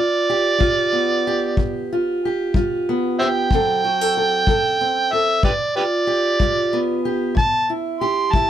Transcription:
0.00 0.21 G2 medium
0.00 0.59 F4 medium
0.00 1.84 D5 loud
0.30 1.25 G4 medium
0.58 1.17 G3 medium
0.58 1.89 F4 medium
0.58 kick medium
0.92 2.86 B3 medium
1.27 2.23 G4 medium
1.57 2.15 G2 medium
1.57 kick medium
1.93 2.55 F4 medium
2.25 3.20 G4 medium
2.54 3.12 G3 medium
2.54 3.47 F4 medium
2.54 kick medium
2.89 3.48 B3 medium
3.19 3.48 G4 medium
3.19 3.27 C5 medium
3.19 3.27 E5 medium
3.19 5.14 G5 loud
3.51 4.09 D3 medium
3.51 4.47 F#3 medium
3.51 4.80 C4 medium
3.51 3.84 A4 medium
3.51 kick medium
3.84 4.01 F#4 medium
4.01 4.16 A4 medium
4.17 4.47 A4 medium
4.47 5.05 F#3 medium
4.47 5.12 A4 medium
4.47 kick medium
4.81 5.41 C4 medium
5.12 5.40 A4 medium
5.12 5.43 E5 loud
5.43 6.02 G2 medium
5.43 5.51 G4 medium
5.43 5.52 B4 medium
5.43 5.75 D5 medium
5.43 kick medium
5.76 6.40 F4 medium
5.76 5.84 G4 medium
5.76 5.83 B4 medium
5.76 7.01 D5 loud
6.07 7.04 G4 medium
6.40 6.98 G3 medium
6.40 7.33 F4 medium
6.40 kick medium
6.73 7.33 B3 medium
7.05 7.33 G4 medium
7.35 7.94 A2 medium
7.35 7.69 A5 loud
7.35 kick medium
7.70 8.33 E4 medium
8.01 8.50 G4 medium
8.01 8.34 C6 medium
8.32 8.50 E3 medium
8.32 8.50 E4 medium
8.32 8.50 A5 loud
8.32 kick medium

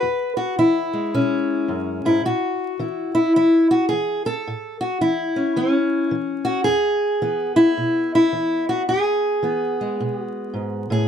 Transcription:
0.00 0.55 E2 medium
0.00 0.36 B4 loud
0.37 0.58 F#4 medium
0.59 1.10 E3 medium
0.59 1.70 E4 medium
0.93 2.25 G#3 soft
1.14 1.66 B2 medium
1.14 2.25 C#4 medium
1.68 2.04 F#2 medium
2.05 2.25 G#2 medium
2.05 2.25 E4 medium
2.25 2.77 A2 medium
2.25 3.14 F#4 medium
2.79 3.32 E3 medium
2.79 3.15 E4 soft
3.15 3.35 E4 medium
3.36 3.88 E3 medium
3.36 3.70 E4 medium
3.71 3.88 F#4 medium
3.89 4.44 E3 soft
3.89 4.25 G#4 medium
4.26 4.80 A4 medium
4.47 4.99 A2 medium
4.81 5.01 F#4 medium
5.01 5.53 E3 medium
5.01 6.13 E4 medium
5.36 5.56 C#4 soft
5.56 6.09 E3 medium
5.56 6.68 C#4 medium
6.11 6.64 E3 medium
6.45 6.64 F#4 medium
6.64 7.19 E2 medium
6.64 7.56 G#4 loud
7.22 7.74 E3 medium
7.22 9.43 B3 soft
7.56 8.13 E4 medium
7.78 8.30 B2 medium
8.15 8.69 E4 medium
8.33 8.85 E3 soft
8.69 8.82 F#4 medium
8.89 9.41 E2 medium
8.89 10.23 G#4 medium
9.43 9.95 E3 medium
9.43 11.07 B3 soft
9.81 11.07 G#3 soft
10.00 10.52 B2 medium
10.23 10.91 F#4 medium
10.53 10.90 G#2 soft
10.90 11.07 A2 medium
10.90 11.07 G#4 medium

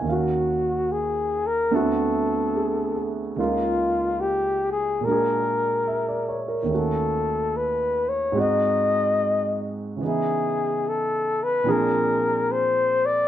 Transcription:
0.00 1.69 D#2 soft
0.00 0.14 G#5 soft
0.04 1.71 D#3 soft
0.04 1.72 C#4 soft
0.04 0.93 F#4 medium
0.09 1.74 F#4 soft
0.09 1.73 F5 soft
0.92 1.48 G#4 medium
1.47 1.76 A#4 medium
1.71 3.38 D2 medium
1.71 3.38 D3 medium
1.71 3.38 B3 soft
1.71 3.39 C4 soft
1.71 3.40 E4 soft
1.71 3.11 A4 medium
1.76 3.40 F#4 medium
2.55 3.20 G#4 soft
2.96 3.55 A4 soft
3.36 5.03 C#2 soft
3.36 5.04 C#3 soft
3.36 5.02 A#3 soft
3.36 5.05 D#4 soft
3.36 4.22 F4 medium
3.36 5.05 F4 medium
4.20 4.71 G4 medium
4.72 5.06 G#4 medium
5.01 6.69 A#2 soft
5.01 6.70 A#3 soft
5.01 6.42 A#4 medium
5.05 6.71 G#3 soft
5.05 6.72 D4 soft
5.10 6.73 F#4 soft
5.10 6.74 G#4 medium
5.87 6.26 E5 soft
6.09 6.43 D5 soft
6.29 6.55 C#5 soft
6.48 6.78 A#4 soft
6.63 8.32 D#2 soft
6.63 8.33 D#3 soft
6.68 8.35 A3 soft
6.68 8.36 C#4 soft
6.74 8.36 F#4 soft
6.74 7.58 A4 medium
7.56 8.11 B4 medium
8.09 8.42 C#5 medium
8.32 9.99 G#2 medium
8.32 10.00 G#3 soft
8.32 10.01 C4 soft
8.36 10.01 D#4 soft
8.36 10.02 F#4 medium
8.36 9.75 D#5 medium
9.96 11.64 C#3 soft
9.96 11.65 E3 soft
10.02 11.67 B3 soft
10.02 11.68 D#4 soft
10.02 10.90 G#4 medium
10.07 11.70 E4 soft
10.88 11.45 A4 medium
11.43 11.72 B4 medium
11.64 13.28 A#2 medium
11.64 13.28 F3 soft
11.64 13.28 C4 soft
11.64 13.28 D4 soft
11.68 13.28 G#4 medium
11.68 12.53 A#4 medium
12.52 13.07 C5 medium
13.06 13.28 D5 medium

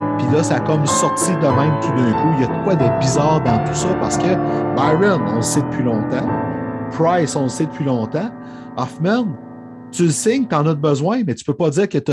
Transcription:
0.00 0.27 A1 medium
0.00 0.28 A2 medium
0.00 0.59 E3 medium
0.00 0.59 G#3 medium
0.00 0.60 D4 medium
0.00 0.92 G#4 medium
0.00 0.54 B4 medium
0.00 0.92 G#5 medium
0.00 0.57 B5 medium
0.27 0.57 A1 medium
0.27 0.57 A2 medium
0.59 0.87 E3 medium
0.59 0.87 G#3 medium
0.59 0.87 D4 medium
0.88 1.20 A1 medium
0.88 1.20 A2 medium
0.88 1.47 C5 medium
0.88 1.51 C6 medium
1.21 1.49 E3 medium
1.21 1.49 A3 medium
1.21 1.49 E4 medium
1.50 1.83 A1 medium
1.50 1.83 A2 medium
1.50 2.11 B4 medium
1.50 2.15 B5 medium
1.83 2.12 E3 medium
1.83 2.12 A3 medium
1.83 2.13 E4 medium
2.13 2.47 C1 medium
2.13 2.47 C2 medium
2.13 2.76 A4 medium
2.13 2.80 A5 medium
2.49 2.78 E3 medium
2.49 2.78 A3 medium
2.49 2.78 E4 medium
2.79 3.13 C1 medium
2.79 3.13 C2 medium
2.79 3.13 E4 medium
2.79 3.46 E5 medium
3.14 3.43 E3 soft
3.14 3.44 A3 medium
3.14 3.44 E4 medium
3.46 3.79 D1 medium
3.46 3.79 D2 medium
3.46 4.09 F4 medium
3.46 4.10 F5 medium
3.80 4.10 F3 medium
3.80 4.10 A3 medium
3.80 4.10 D4 medium
4.11 4.47 D1 medium
4.11 4.47 D2 medium
4.11 4.80 F4 medium
4.11 4.83 F5 medium
4.48 4.80 F3 soft
4.48 4.81 A3 soft
4.48 4.81 D4 medium
4.81 5.18 E1 medium
4.81 5.18 E2 medium
4.81 5.87 B4 medium
4.81 5.90 B5 medium
5.19 5.51 E3 soft
5.19 5.51 G#3 medium
5.19 5.51 D4 medium
5.55 5.90 E1 medium
5.55 5.90 E2 medium
5.92 6.25 E3 soft
5.92 6.25 G#3 soft
5.92 6.25 D4 soft
6.27 10.06 A1 medium
6.27 10.06 E2 soft
6.27 10.06 E3 soft
6.27 10.07 A3 soft
6.27 10.07 C4 soft
6.27 10.07 E4 soft
6.27 10.05 A5 soft

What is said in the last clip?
Puis là, ça a comme sorti de même tout d'un coup. Il y a de quoi de bizarre dans tout ça parce que Byron, on le sait depuis longtemps. Price, on le sait depuis longtemps. Hoffman, tu le signes, tu en as besoin, mais tu ne peux pas dire que tu